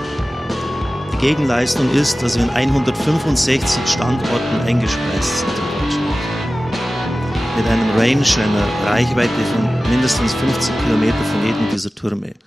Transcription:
Already playing: picked electric bass D2, lead electric guitar D5
0.03 snare
0.19 picked electric bass E1, kick
0.50 snare, open hi-hat
0.54 lead electric guitar C#5
0.81 picked electric bass G1, kick
1.12 picked electric bass A1, lead electric guitar B4, kick, open hi-hat
1.45 picked electric bass E1
1.76 picked electric bass B1, lead electric guitar B4, snare, open hi-hat
2.07 picked electric bass E1
2.38 picked electric bass E1, lead electric guitar G#4, kick, open hi-hat
2.69 picked electric bass A1, kick
3.00 picked electric bass E1, snare, open hi-hat
3.31 picked electric bass E1, kick
3.62 picked electric bass E1, distorted electric guitar E2 B2 E3, lead electric guitar G#4, kick, open hi-hat
3.93 picked electric bass E1, distorted electric guitar E2 B2
4.23 picked electric bass G1, distorted electric guitar G2 D3 G3, lead electric guitar E5, snare, open hi-hat
4.56 picked electric bass E1, distorted electric guitar E2 B2
4.83 lead electric guitar D5, kick, open hi-hat
4.87 picked electric bass D2, distorted electric guitar D3 A3 D4
5.17 picked electric bass E1, distorted electric guitar E2 B2 E3, kick
5.43 lead electric guitar C#5
5.48 snare, open hi-hat
5.79 picked electric bass G1, distorted electric guitar G2 D3 G3, kick
6.06 lead electric guitar B4
6.11 picked electric bass A1, distorted electric guitar A2 E3 A3, kick, open hi-hat
6.42 picked electric bass E1, distorted electric guitar E2 B2
6.68 picked electric bass B1, lead electric guitar B4
6.73 distorted electric guitar B2 F#3 B3, snare, open hi-hat
7.04 picked electric bass E1, distorted electric guitar E2 B2
7.32 picked electric bass E1, distorted electric guitar E2, lead electric guitar G#4, kick
7.36 distorted electric guitar B2 E3, open hi-hat
7.66 picked electric bass A1, distorted electric guitar A2 E3 A3, kick
7.97 picked electric bass E1, distorted electric guitar E2 B2, lead electric guitar F#4, snare, open hi-hat
8.29 picked electric bass E1, distorted electric guitar E2 B2 E3, kick
8.58 picked electric bass E1, distorted electric guitar E2 B2 E3, lead electric guitar G#4, kick, open hi-hat
8.90 picked electric bass E1, distorted electric guitar E2 B2
9.19 distorted electric guitar G2 D3 G3, lead electric guitar E5, snare, open hi-hat
9.23 picked electric bass G1
9.52 picked electric bass E1, distorted electric guitar E2 B2
9.81 distorted electric guitar D3, lead electric guitar D5
9.85 picked electric bass D2, distorted electric guitar A3 D4, kick, open hi-hat
10.01 snare
10.14 picked electric bass E1, distorted electric guitar E2 B2 E3, lead electric guitar E5, kick
10.48 snare, open hi-hat
10.78 picked electric bass G1, distorted electric guitar G2 D3 G3, kick
11.10 picked electric bass G1, distorted electric guitar G2 D3 G3, kick, open hi-hat
11.72 picked electric bass D2, snare, open hi-hat

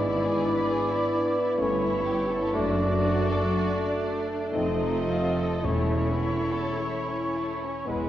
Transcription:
Already playing: double bass section G#1, cello section G#2, harp G#2 G#3 E4, bassoon B3, viola section E4, clarinet E4, violin section D5, cor anglais D5
0.00 violin section E4
0.21 harp D4, violin section G#4
0.44 harp E4, violin section B4
0.67 violin section G#4, harp B4
0.91 violin section E4, harp D5
1.15 violin section D4, harp B4
1.37 violin section E4, harp D5
1.58 double bass section G1, cello section G2, harp G2, french horn section A3 C#4, violin section C#4 C#5, viola section E4, cor anglais C#5
1.84 harp G3, violin section E4
2.05 harp C#4, violin section G4
2.31 harp E4, violin section A4
2.53 double bass section F#1, cello section F#2, harp F#2, french horn section A3 D4, violin section A3 D5, bassoon A3, viola section D4, clarinet F#4, cor anglais D5
2.79 harp F#3, violin section D4
3.03 harp D4, violin section F#4
3.28 harp F#3, violin section A4
3.51 violin section F#4, harp A4
3.78 violin section D4
4.03 violin section A3, harp A4
4.29 violin section D4, harp D5
4.52 double bass section F1, cello section F2, harp F2, french horn section A3 D#4, violin section C4 D#5, clarinet F4, cor anglais D#5
4.56 viola section C4
4.82 harp C3, violin section D#4
5.10 harp C4, violin section F4
5.36 harp D#4, violin section A4
5.63 double bass section E1, cello section E2, harp E2, timpani E2, french horn section A3 C#4, viola section E4, clarinet E4, violin section C#5, cor anglais C#5
5.68 violin section A3
5.93 harp E3, violin section C#4
6.21 harp C#4, violin section E4
6.49 harp E4, violin section A4
6.77 violin section E4, harp A4
7.04 violin section C#4, harp C#5
7.32 violin section A3, harp A4
7.60 violin section C#4, harp C#5
7.86 double bass section E1, timpani E2, harp E2, cello section E2, french horn section G#3 B3, bassoon G#3, violin section B4, cor anglais B4
7.90 violin section G#3
7.96 timpani E2
8.04 timpani E2

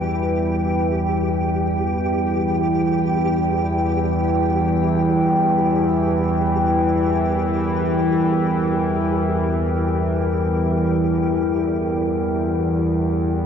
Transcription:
Already playing: synth drone E2 E3, analog synth pad G3 E4 B4 G5, synth texture G4
6.92 analog synth pad A#4

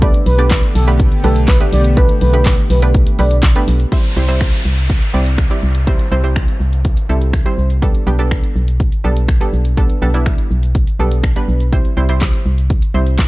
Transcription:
Already playing: fm bass C2
0.02 analog synth pad D3 A3 B3 G4, synth pluck A3 B3 D4 G4 B4, analog synth lead D5, kick, closed hi-hat, shaker
0.14 closed hi-hat, shaker
0.26 fm bass B1, analog synth lead B4, open hi-hat, shaker
0.38 synth pluck A3 B3 D4 G4 D5, closed hi-hat, shaker
0.51 kick, snare, clap, closed hi-hat, shaker
0.63 closed hi-hat, shaker
0.75 fm bass B1, analog synth lead A4, open hi-hat, shaker
0.87 synth pluck A3 B3 D4 G4 B4, closed hi-hat, shaker
1.00 kick, closed hi-hat, shaker
1.12 closed hi-hat, shaker
1.24 fm bass B1, synth pluck A3 B3 D4 G4 B4, analog synth lead A4, open hi-hat, shaker
1.36 closed hi-hat, shaker
1.48 analog synth lead B4, kick, snare, clap, closed hi-hat, shaker
1.60 synth pluck A3 B3 D4 G4 B4, closed hi-hat, shaker
1.73 fm bass B1, analog synth lead D5, open hi-hat, shaker
1.84 closed hi-hat, shaker
1.97 synth pluck A3 B3 D4 G4 B4, analog synth lead B4, kick, closed hi-hat, shaker
2.09 closed hi-hat, shaker
2.21 fm bass B1, analog synth lead B4, open hi-hat, shaker
2.33 synth pluck A3 B3 D4 G4 B4, closed hi-hat, shaker
2.46 kick, snare, clap, closed hi-hat, shaker
2.58 closed hi-hat, shaker
2.70 fm bass B1, analog synth lead B4, open hi-hat, shaker
2.82 synth pluck A3 B3 D4 G4 B4, closed hi-hat, shaker
2.94 kick, closed hi-hat, shaker
3.07 closed hi-hat, shaker
3.19 fm bass B1, synth pluck A3 B3 D4 G4 B4, analog synth lead D5, open hi-hat, shaker
3.31 closed hi-hat, shaker
3.43 kick, snare, clap, closed hi-hat, shaker
3.55 synth pluck A3 B3 D4 G4 B4, closed hi-hat, shaker
3.68 fm bass B1, open hi-hat, shaker
3.80 closed hi-hat, shaker
3.92 synth pluck G3 C4 E4 C5, kick, closed hi-hat, downlifter
4.04 closed hi-hat
4.16 fm bass C2, synth pluck G3 C4 E4 C5
4.28 synth pluck G3 C4 E4 C5, closed hi-hat
4.41 finger snap, kick, closed hi-hat
4.53 closed hi-hat
4.65 fm bass C2
4.78 closed hi-hat
4.90 kick, closed hi-hat
5.02 closed hi-hat
5.14 fm bass C2, synth pluck G3 C4 E4 D5
5.26 closed hi-hat
5.38 finger snap, kick, closed hi-hat
5.50 synth pluck G3 C4 E4 D5, closed hi-hat
5.63 fm bass C2
5.75 closed hi-hat
5.87 synth pluck G3 C4 E4 C5, kick, closed hi-hat, shaker
5.99 closed hi-hat, shaker
6.11 fm bass C2, synth pluck G3 C4 E4 C5, shaker
6.24 synth pluck G3 C4 E4 C5, closed hi-hat, shaker
6.36 finger snap, kick, closed hi-hat, shaker
6.48 closed hi-hat, shaker
6.60 fm bass C2, shaker
6.73 closed hi-hat, shaker
6.85 kick, closed hi-hat, shaker
6.97 closed hi-hat, shaker
7.09 fm bass C2, synth pluck G3 C4 E4 A4, shaker
7.21 closed hi-hat, shaker
7.33 finger snap, kick, closed hi-hat, shaker
7.46 synth pluck G3 C4 E4 C5, closed hi-hat, shaker
7.58 fm bass C2, shaker
7.70 closed hi-hat, shaker
7.82 synth pluck G3 B3 D4 A4, kick, closed hi-hat, shaker
7.95 closed hi-hat, shaker
8.07 fm bass B1, synth pluck G3 B3 D4 G4, shaker
8.19 synth pluck G3 B3 D4 A4, closed hi-hat, shaker
8.31 finger snap, kick, closed hi-hat, shaker
8.44 closed hi-hat, shaker
8.56 fm bass B1, shaker
8.68 closed hi-hat, shaker
8.80 kick, closed hi-hat, shaker
8.92 closed hi-hat, shaker
9.04 fm bass B1, synth pluck G3 B3 D4 A4, shaker
9.17 closed hi-hat, shaker
9.28 finger snap, kick, closed hi-hat, shaker
9.41 synth pluck G3 B3 D4 A4, closed hi-hat, shaker
9.53 fm bass B1, shaker
9.65 closed hi-hat, shaker
9.77 synth pluck G3 B3 D4 A4, kick, closed hi-hat, shaker
9.90 closed hi-hat, shaker
10.02 fm bass B1, synth pluck G3 B3 D4 A4, shaker
10.14 synth pluck G3 B3 D4 E4, closed hi-hat, shaker
10.26 finger snap, kick, closed hi-hat, shaker
10.38 closed hi-hat, shaker
10.51 fm bass B1, shaker
10.63 closed hi-hat, shaker
10.75 kick, closed hi-hat, shaker
10.87 closed hi-hat, shaker
10.99 fm bass B1, synth pluck G3 B3 D4 A4, shaker
11.12 closed hi-hat, shaker
11.24 finger snap, kick, closed hi-hat, shaker
11.36 synth pluck G3 B3 D4 B4, closed hi-hat, shaker
11.48 fm bass B1, shaker
11.60 closed hi-hat, shaker
11.73 synth pluck G3 C4 E4 C5, kick, closed hi-hat, shaker
11.85 closed hi-hat, shaker
11.97 fm bass C2, synth pluck G3 C4 E4 C5, shaker
12.09 synth pluck G3 C4 E4 C5, closed hi-hat, shaker
12.21 kick, snare, clap, closed hi-hat, shaker
12.33 closed hi-hat, shaker
12.46 fm bass C2, shaker
12.58 closed hi-hat, shaker
12.70 kick, closed hi-hat, shaker
12.82 closed hi-hat, shaker
12.94 fm bass C2, synth pluck G3 C4 E4 C5, shaker
13.06 closed hi-hat, shaker
13.19 kick, snare, clap, closed hi-hat, shaker

